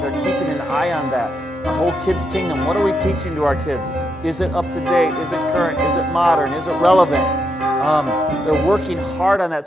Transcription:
Already playing: C2 F2 C3 D#4
0.02 C5
0.13 D4
0.22 C3 C4, tabla tin
0.46 C5
0.70 A#3, tabla tin
0.78 C3
0.93 C4, tabla na
1.16 C5, tabla tin
1.34 C2
1.39 C5
1.63 D#4, tabla tin, tabla ge
1.87 F2 F4
2.09 F4, tabla tin, tabla ge
2.32 A4, tabla na
2.44 C3
2.55 F4, tabla na, tabla ge
2.71 F4
2.77 D#4, tabla te
2.99 C3 C4, tabla tin, tabla ge
3.48 tabla tin, tabla ge
3.55 C2
3.70 C5, tabla na
3.83 tabla ke
3.93 C5, tabla tin, tabla ge
4.10 F2
4.40 tabla tin, tabla ge
4.62 C3 C5, tabla na
4.85 G4, tabla na
5.08 F4, tabla te
5.22 C3
5.31 D#4, tabla na
5.54 D4, tabla ke
5.76 C2 C4, tabla na, tabla ge
6.01 C5
6.23 G4, tabla na
6.31 F2
6.45 F4, tabla te
6.68 D#4, tabla na
6.85 C3
6.90 D4, tabla ke
7.13 C4, tabla na, tabla ge
7.38 C3 C5
7.60 G4, tabla na
7.83 F4, tabla te
7.95 C2
8.06 D#4, tabla na
8.29 D4, tabla ke
8.51 F2 C4 C5, tabla tin, tabla ge
8.72 C5
8.97 C5, tabla tin, tabla ge
9.06 C3
9.19 tabla na

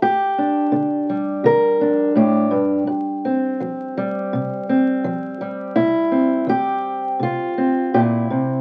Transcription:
0.02 G2 G4
0.38 D4
0.72 D3
1.09 G3
1.44 D3 A#4
1.81 D4
2.15 A2 G4
2.51 G2
2.87 F2
3.25 C4
3.60 F3
3.97 G3
4.33 C3
4.69 C4
5.04 F3
5.41 G3
5.76 C3 E4
6.11 C4
6.47 E3 G4
7.19 C3 F4
7.58 C4
7.94 A#2 E4 G4
8.30 C3

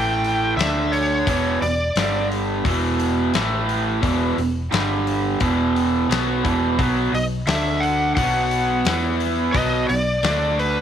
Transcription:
Already playing: A1 A2 E3 A3 G5
0.24 open hi-hat
0.56 D2 D3 A3 D4 E5, open hi-hat
0.61 snare
0.92 C#5, open hi-hat
1.27 E1 E2 B2 E3, kick, open hi-hat
1.61 E1 E2 B2 D5, open hi-hat
1.95 G1 G2 D3 G3, snare, open hi-hat
2.32 open hi-hat
2.65 E1 E2 B2 E3, kick, open hi-hat
3.00 open hi-hat
3.34 A1 A2 E3 A3, snare, open hi-hat
3.69 open hi-hat
4.02 E1 E2 B2 E3, kick, open hi-hat
4.37 E1 E2 B2, open hi-hat
4.71 G1 G2 D3 G3, snare, open hi-hat
5.07 open hi-hat
5.40 E1 E2 B2 E3, kick, open hi-hat
5.76 open hi-hat
6.09 B1 B2 F#3 B3, snare, open hi-hat
6.44 E1 E2 B2 E3, kick, open hi-hat
6.78 B1 B2 F#3 B3, kick, open hi-hat
7.12 B1 B2 F#3 D#5, open hi-hat
7.46 D2 D3 A3 D4 E5, snare, open hi-hat
7.80 F#5, open hi-hat
8.15 B1 B2 F#3 B3 F#5, kick, open hi-hat
8.51 open hi-hat
8.85 E2 E3 B3 E4, snare, open hi-hat
9.20 open hi-hat
9.52 B1 B2 F#3 B3 D#5, kick, open hi-hat
9.89 B1 B2 F#3 D5, open hi-hat
10.23 D2 D3 A3 D4, snare, open hi-hat
10.59 B4, open hi-hat

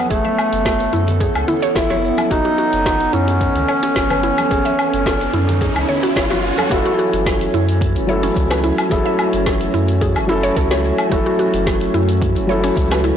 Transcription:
Already playing: E3 B3 C#4 A4 C#5
0.10 F#1 A3 G#4, kick, open hi-hat, shaker
0.25 E5, high conga
0.39 low woodblock, shaker
0.53 F#1, open hi-hat, shaker
0.65 A4, kick, snare, open hi-hat, shaker
0.80 open hi-hat
0.93 F#2 E4, high conga, shaker
1.07 open hi-hat, high bongo, low conga, shaker
1.20 G#4, kick, open hi-hat, shaker
1.35 C#2, open hi-hat, low woodblock
1.48 E4, low conga, shaker
1.62 C#5, open hi-hat, high bongo, shaker
1.76 F#1 E4 A4, kick, snare, open hi-hat, shaker
1.90 C#5, snare, high bongo, high conga
2.05 shaker
2.18 open hi-hat, high bongo, high conga, low woodblock, shaker
2.31 F#1 D#4 F#4, kick, open hi-hat, riser, shaker
2.45 F#4, high conga
2.58 F#4, shaker
2.73 F#1, open hi-hat, shaker
2.86 kick, snare, open hi-hat, shaker
3.00 open hi-hat
3.13 F#2 C#4 E4, shaker
3.27 open hi-hat, high bongo, shaker
3.41 kick, open hi-hat, shaker
3.55 C#2, open hi-hat, high bongo, low conga
3.68 C#5, high conga, low woodblock, shaker
3.83 C#4, open hi-hat, high bongo, shaker
3.96 F#1, kick, snare, open hi-hat, shaker
4.10 B4, high conga, low conga, low woodblock
4.23 E4, shaker
4.38 open hi-hat, high bongo, high conga, low woodblock, shaker
4.51 F#1 G#4, kick, open hi-hat, shaker
4.65 E5, open hi-hat, high conga
4.79 low woodblock, shaker
4.93 F#1, open hi-hat, shaker
5.06 A4, kick, snare, open hi-hat, shaker
5.21 open hi-hat
5.33 F#2 E4, high conga, shaker
5.48 open hi-hat, high bongo, low conga, shaker
5.61 G#4, kick, open hi-hat, shaker
5.75 C#2, open hi-hat, low woodblock
5.89 C#5, low conga, shaker
6.03 F#4, open hi-hat, high bongo, shaker
6.16 F#1 C#5, kick, snare, open hi-hat, shaker
6.31 F#4, snare, high bongo, high conga
6.45 shaker
6.58 A4, open hi-hat, high bongo, high conga, low woodblock, shaker
6.70 F#1 F#3 E4 F#4 A4, kick, open hi-hat, shaker
6.83 A3 F#4
6.99 F#4, shaker
7.09 F#4
7.13 F#1, open hi-hat, shaker
7.26 kick, snare, open hi-hat, shaker
7.41 open hi-hat
7.54 F#2 E4, shaker
7.69 open hi-hat, shaker
7.81 kick, open hi-hat, shaker
7.96 F#1, open hi-hat
8.07 F#3 E4 A4 C#5, shaker
8.23 C#4, open hi-hat, shaker
8.36 C#2, kick, open hi-hat, shaker
8.51 B4, snare, low woodblock
8.64 E4, shaker
8.78 open hi-hat, low woodblock, shaker
8.90 F#1 F#3 E4 G#4, kick, open hi-hat, shaker
8.94 A4
9.06 E5
9.19 low woodblock, shaker
9.33 F#1, open hi-hat, shaker
9.46 A4, kick, snare, open hi-hat, shaker
9.61 open hi-hat
9.74 F#2 E4, shaker
9.88 open hi-hat, shaker
10.01 G#4, kick, open hi-hat, shaker
10.16 F#1, open hi-hat, low woodblock
10.27 F#3 E4, shaker
10.31 A4
10.43 C#5, open hi-hat, shaker
10.56 C#2 A4, kick, open hi-hat, shaker
10.71 C#5, snare
10.85 shaker
10.98 open hi-hat, low woodblock, shaker
11.10 F#1 F#3 E4 F#4 A4, kick, open hi-hat, shaker
11.26 F#4
11.39 F#4, shaker
11.53 F#1, open hi-hat, shaker
11.67 kick, snare, open hi-hat, shaker
11.81 open hi-hat
11.94 F#2 E4, shaker
12.09 open hi-hat, shaker
12.22 kick, open hi-hat, shaker
12.36 F#1, open hi-hat
12.47 F#3 E4 A4 C#5, shaker
12.64 C#4, open hi-hat, shaker
12.77 C#2, kick, open hi-hat, shaker
12.91 B4, snare, low woodblock
13.04 E4, shaker

